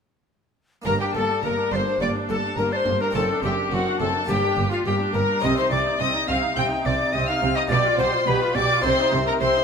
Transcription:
0.82 harpsichord A#3 D4, viola section A#3, recorder A#4, violin section A#4
0.86 double bass section G1, harpsichord G2, cello section G2, violin section A#5
1.00 viola section D4, recorder G4, violin section G4 G5
1.15 double bass section G1, harpsichord G2, cello section G2, viola section A#3, recorder A4, violin section A4 A5
1.30 viola section D4
1.43 double bass section G1, harpsichord G2, cello section G2, viola section A#3, violin section A#4 A#5, recorder A#4
1.58 viola section D4
1.72 double bass section G1, harpsichord G2, cello section G2, viola section A#3, violin section C5 C6, recorder D5
1.76 recorder C5
1.86 viola section D4
2.00 double bass section G1, cello section G2, harpsichord G2, viola section A#3, recorder D5, violin section D5 D6
2.15 viola section D4
2.29 double bass section G1, harpsichord G2, cello section G2, viola section A#3, violin section A4 A5, recorder A4
2.43 viola section D4
2.58 double bass section G1, harpsichord G2, cello section G2, viola section A#3, violin section A#4 A#5, recorder A#4
2.72 viola section D4, violin section C5 C6, recorder D5
2.76 recorder C5
2.86 double bass section G1, harpsichord G2, cello section G2, viola section A#3
3.00 viola section D4, recorder A#4, violin section A#4 A#5
3.11 harpsichord C4 D4
3.15 double bass section F#1, harpsichord F#2, cello section F#2, viola section C4, violin section A4 A5, recorder A4
3.30 viola section D4
3.43 double bass section F#1, harpsichord F#2, cello section F#2, viola section C4, recorder G4, violin section G4 G5
3.58 viola section D4
3.71 double bass section F#1, harpsichord F#2, cello section F#2, viola section C4, violin section F#4 F#5, recorder F#4
3.87 viola section D4
4.00 double bass section F#1, harpsichord F#2, cello section F#2, viola section C4, violin section A4 A5, recorder A4
4.15 viola section D4
4.24 harpsichord A#3 D4 G4, viola section A#3, recorder G4
4.28 double bass section G1, harpsichord G2, cello section G2, violin section G4 G5
4.43 viola section D4
4.57 double bass section G1, harpsichord G2, cello section G2, viola section A#3
4.71 viola section D4, violin section F4 F5, recorder F4
4.85 double bass section G1, harpsichord G2, cello section G2, viola section A#3, recorder G4, violin section G4 G5
4.99 viola section D4
5.13 double bass section G1, cello section G2, harpsichord G2, viola section A#3, recorder A#4, violin section A#4 A#5
5.27 viola section D4
5.40 double bass section C2, harpsichord C3 D#4 G4, cello section C3, viola section C4, recorder D#5, violin section D#6
5.44 violin section D#5
5.57 viola section D#4, recorder C5, violin section C5 C6
5.71 double bass section C2, cello section C3, harpsichord C3, viola section C4, recorder D5, violin section D5 D6
5.85 viola section D#4
6.00 double bass section C2, harpsichord C3, cello section C3, viola section C4, recorder D#5, violin section D#5 D#6
6.14 viola section D#4
6.27 double bass section C2, harpsichord C3, cello section C3, viola section C4, recorder F5, violin section F5 F6
6.42 viola section D#4
6.56 double bass section C2, harpsichord C3, cello section C3, viola section C4, recorder G5, violin section G5 G6
6.70 viola section D#4
6.84 double bass section C2, harpsichord C3, cello section C3, viola section C4, recorder D5, violin section D5 D6
6.99 viola section D#4
7.13 double bass section C2, harpsichord C3, cello section C3, viola section C4, recorder D#5, violin section D#5 D#6
7.27 viola section D#4, recorder F5, violin section F5 F6
7.42 double bass section C2, cello section C3, harpsichord C3, viola section C4
7.56 viola section D#4, recorder D#5, violin section D#5 D#6
7.68 double bass section B1, cello section B2, harpsichord B2 F4 G4, viola section G4, recorder D5, violin section D5
7.72 violin section D6
7.84 viola section F4
7.98 double bass section B1, cello section B2, harpsichord B2, viola section G4, violin section C5 C6, recorder C5
8.13 viola section F4
8.27 double bass section B1, cello section B2, harpsichord B2, viola section G4, recorder B4, violin section B4 B5
8.41 viola section F4
8.55 double bass section B1, cello section B2, harpsichord B2, viola section G4, recorder D5, violin section D5 D6
8.70 viola section F4
8.81 double bass section C2, cello section C3, harpsichord C3 D#4 G4, viola section C4, violin section C5 C6, recorder C5
8.98 viola section D#4
9.12 double bass section C2, harpsichord C3, cello section C3, viola section C4
9.26 viola section D#4, recorder A#4, violin section A#4 A#5
9.40 double bass section C2, cello section C3, harpsichord C3, viola section C4, recorder C5, violin section C5 C6
9.55 viola section D#4

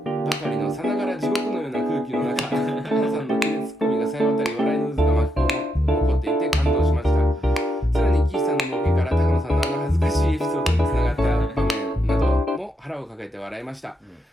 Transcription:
0.06 synth keys D3 A#3 D4 F4 G4
0.32 finger snap
0.45 synth keys D3 A#3 D4 F4 G4
0.84 synth keys B3 D4 E4 G#4
1.23 synth keys B3 D4 E4 G#4
1.35 finger snap
1.74 synth keys B3 D4 E4 G#4
2.13 synth keys B3 D4 E4 G#4
2.39 finger snap
2.52 synth keys B3 D4 E4 G#4
2.91 synth keys A3 C#4 E4 A4
3.29 synth keys A3 C#4 E4 G4
3.42 finger snap
3.81 synth keys A3 C#4 E4 A4
4.20 synth keys A3 C#4 E4 A4
4.46 finger snap
4.59 synth keys A3 C#4 E4 G4
4.98 fingered electric bass D2, synth keys D4 E4 F4 A4
5.36 fingered electric bass C2, synth keys D4 E4 F4 C5
5.50 finger snap
5.75 fingered electric bass D2
5.88 synth keys D4 E4 F4 A4
6.01 fingered electric bass C2
6.27 synth keys D4 E4 F4 A4
6.53 fingered electric bass D2, finger snap
6.65 synth keys D4 E4 F4 A4
6.79 fingered electric bass D#2
7.04 fingered electric bass D2, synth keys D4 F4 G4 A#4
7.43 fingered electric bass C2, synth keys D4 F4 G4 A#4
7.56 finger snap
7.82 fingered electric bass A#1
7.95 synth keys D4 F4 G4 A#4
8.08 fingered electric bass D2
8.34 synth keys D4 F4 G4 A4
8.60 finger snap
8.72 synth keys D4 F4 G4 A#4
8.86 fingered electric bass F2
9.11 fingered electric bass E2, synth keys D4 E4 G#4 B4
9.50 fingered electric bass D2, synth keys D4 E4 G#4 B4
9.63 finger snap
9.89 fingered electric bass E2
10.02 synth keys D4 E4 G#4 B4
10.15 fingered electric bass D2
10.40 synth keys D4 E4 G#4 B4
10.66 fingered electric bass E2, finger snap
10.79 synth keys D4 E4 G#4 B4
10.92 fingered electric bass A#1
11.18 fingered electric bass A1, synth keys C#4 E4 A4 C#5
11.57 fingered electric bass G1, synth keys C#4 E4 A4 C#5
11.70 finger snap
11.96 fingered electric bass A1
12.09 synth keys C#4 E4 A4 C#5
12.22 fingered electric bass C2, synth keys D4 E4 G4 C5
12.47 synth keys D4 E4 G4 C5

